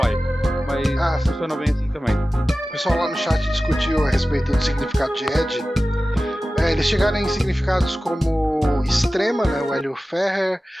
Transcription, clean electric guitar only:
X:1
M:4/4
L:1/16
Q:"Swing 16ths" 1/4=73
K:Fdor
V:1 name="Clean electric guitar"
z2 [A,CFA] [A,CFA] z2 [A,CFA] [A,CFA] z2 [A,CFA] [A,CFA] z2 [A,CFA] [A,CFA] | z2 [A,_CEA] [A,CEA] z2 [A,CEA] [A,CEA] z2 [A,CEA] [A,CEA] z2 [A,CEA] [A,CEA] | z2 [A,CFA] [A,CFA] z2 [A,CFA] [A,CFA] z2 [A,CFA] [A,CFA] z2 [A,CFA] [A,CFA] |]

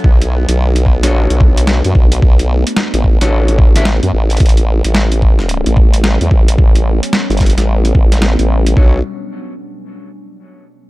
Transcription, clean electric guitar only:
X:1
M:4/4
L:1/16
Q:"Swing 16ths" 1/4=110
K:Bm
V:1 name="Clean electric guitar"
z6 z [DFAc]8- [DFAc]- | [DFAc]6- [DFAc] [DFAc]4 [DFAe] z4 | z16 | z16 |
[DFAc]2 z12 z2 |]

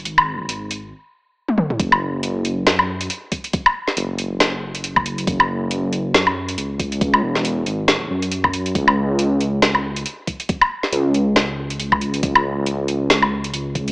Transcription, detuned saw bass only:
X:1
M:4/4
L:1/8
Q:"Swing 16ths" 1/4=138
K:C#phr
V:1 name="Detuned saw bass" clef=bass
G,,,2 G,,,2 z4 | F,,,4 F,,2 z2 | z2 F,,,6 | F,,,4 F,,2 C,,2- |
C,, E,,,2 G,,,2 F,,3 | C,,4 C,,2 z2 | z2 C,,6 | C,,4 C,,2 C,,2 |]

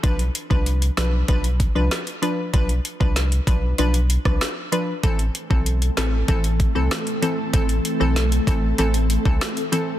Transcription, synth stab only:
X:1
M:4/4
L:1/16
Q:1/4=96
K:Am
V:1 name="Synth stab"
[F,DB] z2 [F,DB]3 [F,DB]2 [F,DB] z2 [F,DB]3 [F,DB]2 | [F,DB] z2 [F,DB]3 [F,DB]2 [F,DB] z2 [F,DB] z2 [F,DB] z | [E,CA] z2 [E,CA]3 [E,CA]2 [E,CA] z2 [E,CA]3 [E,CA]2 | [E,CA] z2 [E,CA]3 [E,CA]2 [E,CA] z2 [E,CA] z2 [E,CA] z |]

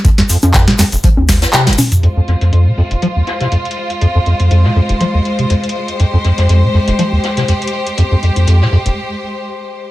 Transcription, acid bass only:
X:1
M:4/4
L:1/16
Q:"Swing 16ths" 1/4=121
K:Fm
V:1 name="Acid bass" clef=bass
F,, F,, F,, F,, F,, C, F,, F,,, F, E,,2 F,, C, F,,, z2 | F,, F,, F,, F,, F,, C, F,, F,,, F, E,, z C, F,, z3 | F,, F,, F,, F,, F,, C, F,, F,,, F, E,, z C, F,, z3 | F,, F,, F,, F,, F,, C, F,, F,,, F, E,, z C, F,, z3 |
F,, F,, F,, F,, F,, C, F,, F,,, z8 |]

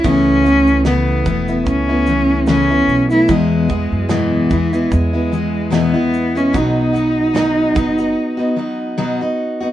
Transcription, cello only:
X:1
M:4/4
L:1/16
Q:"Swing 16ths" 1/4=74
K:E
V:1 name="Cello"
C4 B,4 C4 C3 E | G,4 E,4 G,4 B,3 C | D12 z4 |]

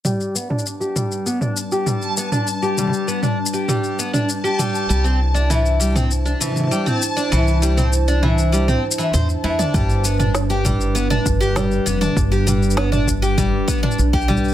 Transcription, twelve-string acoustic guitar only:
X:1
M:4/4
L:1/16
Q:1/4=99
K:G
V:1 name="Twelve-string acoustic guitar"
G,2 B, D z G G,2 B, D z G G,2 B, D | z G G,2 B, D z G G,2 B, D z G G,2 | G, C z D E,2 G, C z D E,2 G, C z D | E,2 G, C z D E,2 G, C z E, c z E, D |
G,2 B, D z G G,2 B, D z G G,2 B, D | z G G,2 B, D z G G,2 B, D z G G,2 |]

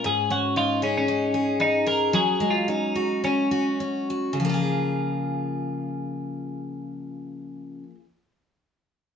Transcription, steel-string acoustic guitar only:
X:1
M:4/4
L:1/8
Q:"Swing 16ths" 1/4=100
K:Db
V:1 name="Steel-string acoustic guitar"
A,, D E A E A E A | G, A, D G D G D G | [D,F,B,FA]8- | [D,F,B,FA]8 |]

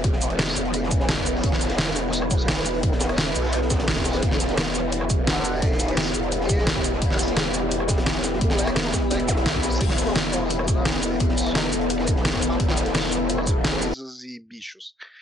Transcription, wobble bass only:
X:1
M:4/4
L:1/8
Q:1/4=172
K:Em
V:1 name="Wobble bass" clef=bass
E,,,3 E,,,4- E,,, | E,,,4- E,,, E,,,3 | E,,,3 B,,,3 E,,,2 | E,,,4- E,,, E,,,3 |
E,,,3 E,,,4- E,,, | E,,,4- E,,, E,,,3 | E,,,3 z E,,,2 B,,,2 | E,,,4- E,,, E,,,3 |
E,,,3 E,,,4- E,,, | E,,,4- E,,, E,,,3 |]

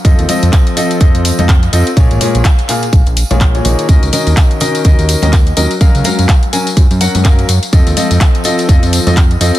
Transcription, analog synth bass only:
X:1
M:4/4
L:1/16
Q:"Swing 16ths" 1/4=125
K:Fphr
V:1 name="Analog synth bass" clef=bass
F,, E,, z F,, z4 F,, F,, z F,,3 F,, z | B,,, A,,, z B,,, z4 B,,, B,,, z B,,,3 B,,, z | E,, D,, z E,, z4 E,, E,, z E,,3 E,, z | G,, D,, z G,, z4 G,, G,, z G,,3 G,, z |
F,, E,, z F,, z4 F,, F,, z F,,3 F,, z |]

